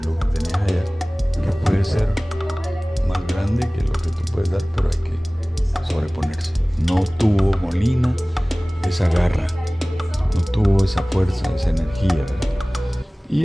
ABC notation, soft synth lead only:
X:1
M:4/4
L:1/8
Q:"Swing 16ths" 1/4=92
K:Edor
V:1 name="Soft synth lead"
B3 c d3 e | c2 B2 z4 | z8 | z8 |
B3 c d3 B |]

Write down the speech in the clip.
lo que tenés allá, que puede ser más grande que lo que tú puedes dar, pero hay que sobreponerse. No tuvo Molina esa garra, no tuvo esa fuerza, esa energía, ¿verdad? Y